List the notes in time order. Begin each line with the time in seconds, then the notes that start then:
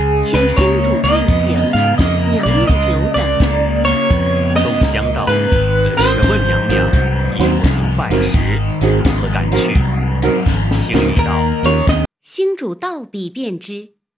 Already playing: C#2 C#3 G#3 G#4
0.34 C#2 C#3 G#3 B4, snare, closed hi-hat
0.57 C#2 C#3 A#3 C#5, kick, snare, closed hi-hat
1.04 C#2 C#3 A#3 D#5, snare, closed hi-hat
1.28 F2 C#3 B3, kick, closed hi-hat
1.73 G#2 C#3 B3 F5, closed hi-hat
1.77 snare
1.98 F2 C#3 A#3 D#5, kick, snare, closed hi-hat
2.43 B1 C#3 A#3 D5, snare, closed hi-hat
2.68 C#2 C#3 G#3 D#5, kick, closed hi-hat
3.14 C#2 C#3 G#3 D5, snare, closed hi-hat
3.40 C#2 C#3 A#3, kick, snare, closed hi-hat
3.85 C#3 A#3 C#5, snare, closed hi-hat
4.10 F2 C#3 B3, kick, closed hi-hat
4.56 C#3 B3 D#5, snare, closed hi-hat
4.80 C#2 C#3 A#3, kick, snare, closed hi-hat
5.27 G#2 C#3 A#3 B4, snare, closed hi-hat
5.51 G#1 G#2 D#3, kick, closed hi-hat
5.97 G#1 G#2 D#3 C4 D#4 F#4 A#4 C5, snare, closed hi-hat
6.22 G#1 G#2 F3, kick, snare, closed hi-hat
6.69 G#1 G#2 F3 C4 D#4 F#4 A#4, snare, closed hi-hat
6.93 C2 G#2 F#3, kick, snare, closed hi-hat
7.39 D#2 G#2 F#3 C4 D#4 F#4 C5, snare, closed hi-hat
7.63 C2 G#2 F3, kick, snare, closed hi-hat
8.10 F#1 G#2 F3 C4 D#4 F#4 A#4, snare, closed hi-hat
8.34 G#1 G#2 D#3, kick, snare, closed hi-hat
8.81 G#1 G#2 D#3 C4 D#4 F#4 G#4, snare, closed hi-hat
9.05 G#1 G#2 F3, kick, snare, closed hi-hat
9.51 G#2 F3 C4 D#4 F#4 A#4, snare, closed hi-hat
9.75 C2 G#2 F#3, kick, closed hi-hat
10.22 G#2 F#3 C4 D#4 F#4 A#4, snare, closed hi-hat
10.46 G#1 G#2 F3, kick, snare
10.71 snare
10.93 C#2 G#2 F3 C4 D#4 F#4 A#4, snare
11.16 D#2 D#3 A#3 A#4, kick, snare, closed hi-hat
11.63 D#2 D#3 A#3 C#4 F4 G4 A#4 C#5, snare, closed hi-hat
11.87 D#2 D#3 C4 D#5, kick, snare, closed hi-hat